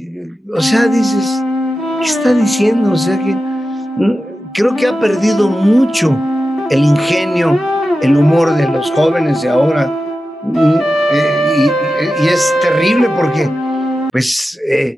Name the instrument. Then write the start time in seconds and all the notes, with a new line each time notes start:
horsehead fiddle
0.55 C4
1.79 E4
1.99 D4
2.41 C4
4.59 C4
4.75 D4
4.91 E4
5.04 D4
5.16 E4
5.25 E4
5.38 C4
5.51 E4
5.63 D4
5.78 E4
6.06 C4
6.58 G4
6.66 E4
7.45 G4
7.82 D4
8.21 E4
8.28 G4
8.37 E4
8.45 G4
8.52 E4
8.59 G4
8.68 E4
8.76 G4
8.85 E4
8.94 G4
9.03 E4
9.11 G4
9.20 E4
9.28 G4
9.36 E4
9.43 G4
9.54 E4
10.56 E5
10.74 E5
10.81 D5
11.68 C5
12.04 D5
12.11 C5
13.00 G4
13.45 C4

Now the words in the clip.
o sea, dices, ¿qué está diciendo? O sea que mm, creo que ha perdido mucho el ingenio, el humor de los jóvenes de ahora. Mm, eh, y, es terrible porque, pues,